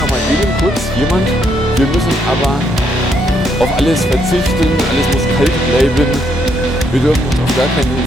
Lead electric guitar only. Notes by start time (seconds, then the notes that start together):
0.09 D5
0.25 E5
0.72 D5
0.92 D5
1.26 B4
1.43 A4
1.78 F#4
3.12 F#5
3.29 D5
3.47 B4
3.64 F#5
3.81 D5
3.99 B4
4.14 F#5
4.32 D5
4.47 B4
4.80 B4